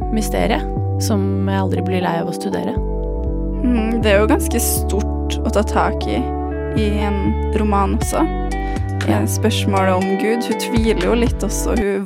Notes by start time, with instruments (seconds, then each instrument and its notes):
0.01 808-style bass G1, analog synth pad G3 D4 E4 B4, clean electric guitar F#4
0.52 clean electric guitar G4
0.76 808-style bass G2
1.77 clean electric guitar F#4
2.01 clean electric guitar G4
2.52 clean electric guitar A4
2.76 808-style bass G1
3.14 808-style bass B1
3.26 808-style bass G1
3.64 808-style bass B1
3.77 clean electric guitar G4
3.83 808-style bass G1
4.01 808-style bass D2, analog synth pad D3 D4 A4, clean electric guitar E4
4.51 clean electric guitar F#4
4.77 808-style bass D2
5.76 clean electric guitar E4
6.02 clean electric guitar F#4
6.51 clean electric guitar E4
6.76 808-style bass D2
7.01 clean electric guitar A4
7.26 808-style bass D2
8.01 808-style bass G1, analog synth pad G3 D4 E4 B4, clean electric guitar F#4, kick, closed hi-hat
8.51 clean electric guitar G4, closed hi-hat
8.76 808-style bass G2, kick, closed hi-hat
8.89 closed hi-hat
9.02 clap, closed hi-hat
9.52 closed hi-hat
9.77 clean electric guitar F#4, closed hi-hat
10.01 clean electric guitar G4, closed hi-hat
10.51 clean electric guitar A4, closed hi-hat
10.76 808-style bass G1, kick, closed hi-hat
10.89 closed hi-hat
11.01 clap, closed hi-hat
11.14 808-style bass B1
11.26 808-style bass G1, kick
11.52 closed hi-hat
11.64 808-style bass B1
11.77 clean electric guitar G4, closed hi-hat